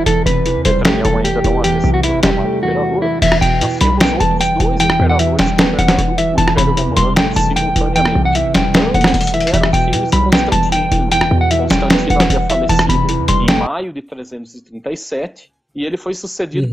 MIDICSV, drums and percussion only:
0, 0, Header, 1, 2, 480
1, 0, Start_track
1, 0, Key_signature, 1, "minor"
1, 0, Tempo, 394737
1, 75, Time_signature, 4, 2, 24, 8
1, 16620, End_track
2, 0, Start_track
2, 0, Title_t, "Drums"
2, 77, Note_on_c, 9, 42, 83
2, 199, Note_off_c, 9, 42, 0
2, 323, Note_on_c, 9, 42, 76
2, 445, Note_off_c, 9, 42, 0
2, 555, Note_on_c, 9, 42, 74
2, 676, Note_off_c, 9, 42, 0
2, 790, Note_on_c, 9, 42, 79
2, 911, Note_off_c, 9, 42, 0
2, 1030, Note_on_c, 9, 42, 75
2, 1037, Note_on_c, 9, 38, 113
2, 1152, Note_off_c, 9, 42, 0
2, 1158, Note_off_c, 9, 38, 0
2, 1273, Note_on_c, 9, 42, 82
2, 1395, Note_off_c, 9, 42, 0
2, 1519, Note_on_c, 9, 42, 78
2, 1641, Note_off_c, 9, 42, 0
2, 1755, Note_on_c, 9, 42, 65
2, 1877, Note_off_c, 9, 42, 0
2, 1996, Note_on_c, 9, 42, 81
2, 2118, Note_off_c, 9, 42, 0
2, 2473, Note_on_c, 9, 42, 73
2, 2595, Note_off_c, 9, 42, 0
2, 2709, Note_on_c, 9, 42, 82
2, 2715, Note_on_c, 9, 38, 101
2, 2830, Note_off_c, 9, 42, 0
2, 2837, Note_off_c, 9, 38, 0
2, 3915, Note_on_c, 9, 49, 105
2, 3916, Note_on_c, 9, 42, 79
2, 4035, Note_on_c, 9, 37, 94
2, 4037, Note_off_c, 9, 49, 0
2, 4038, Note_off_c, 9, 42, 0
2, 4156, Note_off_c, 9, 37, 0
2, 4163, Note_on_c, 9, 42, 76
2, 4284, Note_off_c, 9, 42, 0
2, 4394, Note_on_c, 9, 42, 75
2, 4516, Note_off_c, 9, 42, 0
2, 4629, Note_on_c, 9, 42, 82
2, 4751, Note_off_c, 9, 42, 0
2, 4869, Note_on_c, 9, 42, 79
2, 4876, Note_on_c, 9, 38, 117
2, 4991, Note_off_c, 9, 42, 0
2, 4998, Note_off_c, 9, 38, 0
2, 5113, Note_on_c, 9, 42, 83
2, 5235, Note_off_c, 9, 42, 0
2, 5358, Note_on_c, 9, 42, 82
2, 5480, Note_off_c, 9, 42, 0
2, 5594, Note_on_c, 9, 42, 68
2, 5716, Note_off_c, 9, 42, 0
2, 5836, Note_on_c, 9, 42, 84
2, 5955, Note_on_c, 9, 37, 89
2, 5957, Note_off_c, 9, 42, 0
2, 6076, Note_off_c, 9, 37, 0
2, 6313, Note_on_c, 9, 42, 78
2, 6435, Note_off_c, 9, 42, 0
2, 6550, Note_on_c, 9, 42, 85
2, 6556, Note_on_c, 9, 38, 102
2, 6671, Note_off_c, 9, 42, 0
2, 6678, Note_off_c, 9, 38, 0
2, 6790, Note_on_c, 9, 42, 78
2, 6797, Note_on_c, 9, 38, 116
2, 6912, Note_off_c, 9, 42, 0
2, 6918, Note_off_c, 9, 38, 0
2, 7036, Note_on_c, 9, 42, 66
2, 7155, Note_off_c, 9, 42, 0
2, 7155, Note_on_c, 9, 38, 73
2, 7155, Note_on_c, 9, 42, 65
2, 7277, Note_off_c, 9, 38, 0
2, 7277, Note_off_c, 9, 42, 0
2, 7279, Note_on_c, 9, 42, 80
2, 7401, Note_off_c, 9, 42, 0
2, 7516, Note_on_c, 9, 42, 70
2, 7637, Note_off_c, 9, 42, 0
2, 7757, Note_on_c, 9, 42, 82
2, 7875, Note_on_c, 9, 37, 92
2, 7879, Note_off_c, 9, 42, 0
2, 7997, Note_off_c, 9, 37, 0
2, 8003, Note_on_c, 9, 42, 79
2, 8125, Note_off_c, 9, 42, 0
2, 8235, Note_on_c, 9, 42, 74
2, 8357, Note_off_c, 9, 42, 0
2, 8470, Note_on_c, 9, 42, 83
2, 8592, Note_off_c, 9, 42, 0
2, 8711, Note_on_c, 9, 42, 77
2, 8717, Note_on_c, 9, 38, 119
2, 8832, Note_off_c, 9, 42, 0
2, 8839, Note_off_c, 9, 38, 0
2, 8954, Note_on_c, 9, 42, 86
2, 9076, Note_off_c, 9, 42, 0
2, 9199, Note_on_c, 9, 42, 80
2, 9320, Note_off_c, 9, 42, 0
2, 9434, Note_on_c, 9, 42, 69
2, 9556, Note_off_c, 9, 42, 0
2, 9676, Note_on_c, 9, 42, 81
2, 9795, Note_on_c, 9, 37, 90
2, 9798, Note_off_c, 9, 42, 0
2, 9916, Note_off_c, 9, 37, 0
2, 10154, Note_on_c, 9, 42, 78
2, 10276, Note_off_c, 9, 42, 0
2, 10390, Note_on_c, 9, 42, 80
2, 10396, Note_on_c, 9, 38, 101
2, 10511, Note_off_c, 9, 42, 0
2, 10518, Note_off_c, 9, 38, 0
2, 10630, Note_on_c, 9, 42, 79
2, 10636, Note_on_c, 9, 38, 117
2, 10752, Note_off_c, 9, 42, 0
2, 10758, Note_off_c, 9, 38, 0
2, 10876, Note_on_c, 9, 42, 49
2, 10956, Note_off_c, 9, 42, 0
2, 10956, Note_on_c, 9, 42, 54
2, 10996, Note_on_c, 9, 37, 101
2, 10996, Note_on_c, 9, 38, 73
2, 11036, Note_off_c, 9, 42, 0
2, 11036, Note_on_c, 9, 42, 63
2, 11115, Note_off_c, 9, 42, 0
2, 11115, Note_on_c, 9, 42, 70
2, 11118, Note_off_c, 9, 37, 0
2, 11118, Note_off_c, 9, 38, 0
2, 11195, Note_off_c, 9, 42, 0
2, 11195, Note_on_c, 9, 42, 76
2, 11275, Note_off_c, 9, 42, 0
2, 11275, Note_on_c, 9, 42, 82
2, 11355, Note_on_c, 9, 46, 73
2, 11356, Note_off_c, 9, 42, 0
2, 11356, Note_on_c, 9, 42, 43
2, 11436, Note_off_c, 9, 42, 0
2, 11436, Note_on_c, 9, 42, 58
2, 11476, Note_off_c, 9, 46, 0
2, 11516, Note_off_c, 9, 42, 0
2, 11516, Note_on_c, 9, 42, 71
2, 11597, Note_off_c, 9, 42, 0
2, 11597, Note_on_c, 9, 42, 83
2, 11716, Note_on_c, 9, 37, 93
2, 11718, Note_off_c, 9, 42, 0
2, 11837, Note_off_c, 9, 37, 0
2, 11843, Note_on_c, 9, 42, 78
2, 11965, Note_off_c, 9, 42, 0
2, 12074, Note_on_c, 9, 42, 77
2, 12196, Note_off_c, 9, 42, 0
2, 12309, Note_on_c, 9, 42, 82
2, 12431, Note_off_c, 9, 42, 0
2, 12549, Note_on_c, 9, 42, 79
2, 12556, Note_on_c, 9, 38, 112
2, 12671, Note_off_c, 9, 42, 0
2, 12678, Note_off_c, 9, 38, 0
2, 12793, Note_on_c, 9, 42, 84
2, 12915, Note_off_c, 9, 42, 0
2, 13038, Note_on_c, 9, 42, 80
2, 13159, Note_off_c, 9, 42, 0
2, 13274, Note_on_c, 9, 42, 71
2, 13396, Note_off_c, 9, 42, 0
2, 13516, Note_on_c, 9, 42, 83
2, 13634, Note_on_c, 9, 37, 94
2, 13638, Note_off_c, 9, 42, 0
2, 13756, Note_off_c, 9, 37, 0
2, 13993, Note_on_c, 9, 42, 75
2, 14115, Note_off_c, 9, 42, 0
2, 14230, Note_on_c, 9, 42, 84
2, 14236, Note_on_c, 9, 38, 101
2, 14351, Note_off_c, 9, 42, 0
2, 14357, Note_off_c, 9, 38, 0
2, 14470, Note_on_c, 9, 42, 78
2, 14477, Note_on_c, 9, 38, 114
2, 14592, Note_off_c, 9, 42, 0
2, 14598, Note_off_c, 9, 38, 0
2, 14716, Note_on_c, 9, 42, 67
2, 14836, Note_off_c, 9, 42, 0
2, 14836, Note_on_c, 9, 38, 73
2, 14836, Note_on_c, 9, 42, 67
2, 14958, Note_off_c, 9, 38, 0
2, 14958, Note_off_c, 9, 42, 0
2, 14959, Note_on_c, 9, 42, 82
2, 15081, Note_off_c, 9, 42, 0
2, 15195, Note_on_c, 9, 42, 70
2, 15317, Note_off_c, 9, 42, 0
2, 15436, Note_on_c, 9, 42, 84
2, 15554, Note_on_c, 9, 37, 93
2, 15558, Note_off_c, 9, 42, 0
2, 15676, Note_off_c, 9, 37, 0
2, 15683, Note_on_c, 9, 42, 77
2, 15804, Note_off_c, 9, 42, 0
2, 15914, Note_on_c, 9, 42, 78
2, 16035, Note_off_c, 9, 42, 0
2, 16150, Note_on_c, 9, 42, 82
2, 16272, Note_off_c, 9, 42, 0
2, 16390, Note_on_c, 9, 42, 80
2, 16397, Note_on_c, 9, 38, 112
2, 16512, Note_off_c, 9, 42, 0
2, 16518, Note_off_c, 9, 38, 0
2, 16620, End_track
0, 0, End_of_file